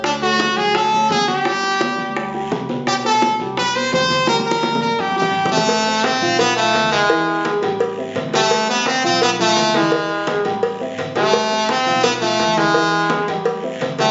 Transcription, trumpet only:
X:1
M:4/4
L:1/8
Q:1/4=170
K:Am
V:1 name="Trumpet"
D ^F2 ^G A2 G =G- | G4- G z3 | G A2 z B c c2 | _B B2 B G G2 A,- |
A,2 C2 B, A,2 ^G,- | ^G,3 z4 A,- | A, B, C C B, A,2 ^G,- | ^G,3 z4 A,- |
A,2 C2 B, A,2 ^G,- | ^G,3 z4 A, |]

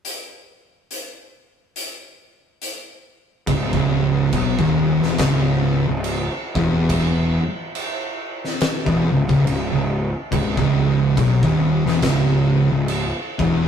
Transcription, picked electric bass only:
X:1
M:4/4
L:1/16
Q:"Swing" 1/4=70
K:C#m
V:1 name="Picked electric bass" clef=bass
z16 | C,,, C,,,3 B,,, D,,,2 E,,, C,,,3 C,,,2 z E,,,2- | E,,,2 z6 z E,,, C,,, C,,, C,,, C,,,2 z | C,,, C,,,3 B,,, D,,,2 E,,, C,,,3 C,,,2 z E,,,2 |]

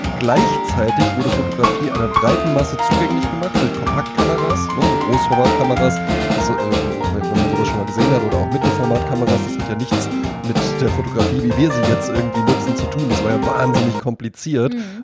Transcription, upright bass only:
X:1
M:4/4
L:1/8
Q:"Swing" 1/4=188
K:Bb
V:1 name="Upright bass" clef=bass
B,,, z B,,, z F,, z G,, z | F,,, z A,,, z C,, z D,, z | E,, z E,, z B,, z C, z | B,,, z D,, z F,, z E,, z |
B,,, z E,, z F,,, z D,, z | B,,, z D,, z F,, z E,, z | B,,, z B,,, z F,, z G,, z | E,, z G,, z B,, z _A,, z |
B,,, z B,,, z F,, z F,, z | E,, z G,, z B,, z _A,, z | E,, z E,, z B,, z C, z |]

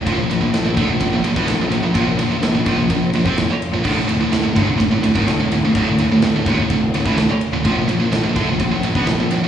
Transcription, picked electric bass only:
X:1
M:4/4
L:1/16
Q:1/4=126
K:Bblyd
V:1 name="Picked electric bass" clef=bass
B,,, B,,, B,,, B,,, B,,, B,,, D,, B,,, B,,, B,,, B,,, E,, B,,, B,,, B,,, B,,, | B,,, B,,, B,,, B,,, B,,, B,,, B,,, B,,, B,,,2 B,,, F,, B,,, z2 B,,, | D,,, D,,, D,,, D,,, D,,, D,,, G,,, D,,, D,,, D,,, D,,, ^G,,, D,,, D,,, D,,, D,,, | D,,, D,,, D,,, D,,, D,,, D,,, _E,,, D,,, D,,,2 D,,, A,,, D,,, z2 D,,, |
B,,, B,,, B,,, B,,, B,,, B,,, D,, B,,, B,,, B,,, B,,, E,, B,,, B,,, B,,, B,,, |]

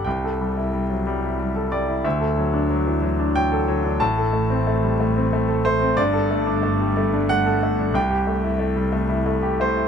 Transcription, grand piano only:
X:1
M:3/4
L:1/16
Q:1/4=91
K:Clyd
V:1 name="Grand piano"
g8- g2 d2 | e8 g4 | a8- a2 c2 | d8 f4 |
g8- g2 c2 |]
V:2 name="Grand piano"
C,, A G, E G, F, G, E G, A G, E | D,, A F, D F, E, F, D F, A F, D | A,, A A, C A, G, A, C A, A A, C | G,, A A, D A, G, A, D A, A A, D |
C,, G A, E A, G, A, E A, G A, E |]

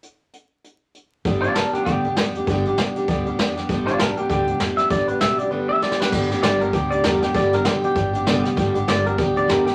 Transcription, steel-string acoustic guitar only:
X:1
M:4/4
L:1/8
Q:"Swing" 1/4=197
K:Gmix
V:1 name="Steel-string acoustic guitar"
z8 | [G,,D,G,B,DG] [G,B,DG] [G,B,DG] [G,B,DG] [G,,D,G,B,DG] [G,B,DG] [G,B,DG] [G,B,DG] | [G,,D,G,B,DG] [G,B,DG] [G,B,DG] [G,B,DG] [G,,D,G,B,DG] [G,B,DG] [G,B,DG] [G,B,DG] | [G,,D,G,B,DG] [G,B,DG] [G,DG] [G,B,DG] [G,,D,G,B,DG] [G,B,DG] [G,B,DG] [G,B,DG] |
[G,,D,G,B,DG] [G,B,DG] [G,B,DG] [G,B,DG] [G,,D,G,B,DG] [G,B,DG] [G,B,DG] [G,B,DG] | [G,,D,G,B,DG] [G,B,DG] [G,,D,G,B,DG] [G,B,DG] [G,B,DG] [G,B,DG] [G,,D,G,B,DG] [G,B,DG] | [G,,D,G,B,DG] [G,B,DG] [G,,D,G,B,DG] [G,B,DG] [G,B,DG] [G,B,DG] [G,,D,G,B,DG] [G,B,DG] | [G,,D,G,B,DG] [G,B,DG] [G,,D,G,B,DG] [G,B,DG] [G,B,DG] [G,B,DG] [G,,D,G,B,DG] [G,B,DG] |]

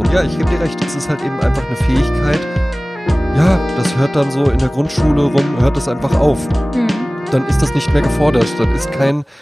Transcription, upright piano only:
X:1
M:4/4
L:1/8
Q:"Swing 16ths" 1/4=79
K:Eb
V:1 name="Upright piano"
[F,B,DEG] [F,B,DEG]3 z [F,B,DEF]2 z | [F,B,DEG] [F,B,DE=AB]3 z [F,B,DEF]2 z | [F,B,DEG] [F,B,DEG]3 z [F,B,DEG]2 z |]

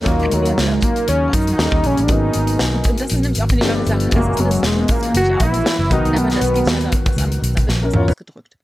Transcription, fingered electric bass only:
X:1
M:4/4
L:1/16
Q:"Swing 16ths" 1/4=118
K:Ebm
V:1 name="Fingered electric bass" clef=bass
E,,2 E,,2 D,,2 z2 E,,2 G,,2 E,, E,, B,,, =A,,, | A,,,2 A,,,2 C,,2 z2 B,,,2 A,,,2 =G,,,2 G,,,2 | G,,,2 G,,,2 _F,,,2 z2 G,,,2 B,,,2 z G,,, =B,,, =C,, | =B,,,2 B,,,2 ^D,,2 z2 _D,,2 B,,,2 ^A,,,2 _F,,2 |]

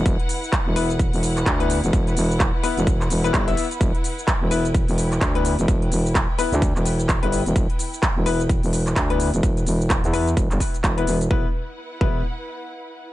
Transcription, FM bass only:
X:1
M:4/4
L:1/16
Q:"Swing 16ths" 1/4=128
K:Em
V:1 name="FM bass" clef=bass
z4 z E,,,4 E,,,3 D,,3 E,,, | z2 E,,,3 z2 E,,,3 E,,,2 G,,,2 z2 | E,,, z4 E,,,4 E,,,3 D,,3 E,,, | E,,,2 E,,,3 z2 D,,2 E,,,4 G,,,2 E,,, |
z4 z E,,,4 E,,,3 D,,3 E,,, | z2 E,,,3 E,,3 E,,, G,,, z2 E,,,2 E,,,2 | E,,, z4 z E,,,2 z8 |]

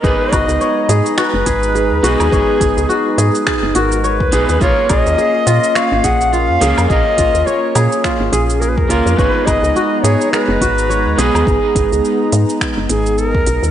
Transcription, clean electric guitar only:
X:1
M:4/4
L:1/8
Q:"Swing 16ths" 1/4=105
K:G#dor
V:1 name="Clean electric guitar"
[B,DGB]6- [B,DGB] [B,DGB] | [B,DGB]6- [B,DGB] [B,DGB] | [A,CEA]6- [A,CEA] [A,CEA] | [A,CEA]6- [A,CEA] [A,CEA] |
[B,DGB]6- [B,DGB] [B,DGB] | z8 |]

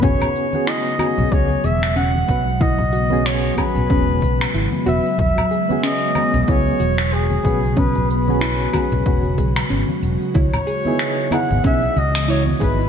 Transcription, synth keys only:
X:1
M:4/4
L:1/16
Q:"Swing 16ths" 1/4=93
K:E
V:1 name="Synth keys"
[B,CFG]3 [B,CFG]3 [B,CFG]2 [B,CFG]2 z4 [B,CFB] z | z3 [B,CFG]3 [B,CFG]2 [B,CFG]2 z4 [B,CFB] z | z3 [B,CFG]3 [B,CFG]2 [B,CFG]2 z4 [B,CFB] z | z3 [B,CFG]3 [B,CFG]2 [B,CFG]2 z6 |
z3 [B,DEG]3 [B,DEG]2 [B,DEG]2 z4 [B,DEB] z |]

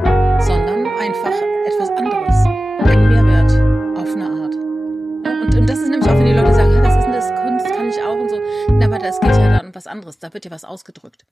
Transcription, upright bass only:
X:1
M:4/4
L:1/16
Q:"Swing 16ths" 1/4=75
K:F#
V:1 name="Upright bass" clef=bass
F,,,3 z8 G,,, z2 G,,,2- | G,,,3 z8 G,,, z2 E,,,2 | F,,,3 z8 G,,, z2 G,,,2 |]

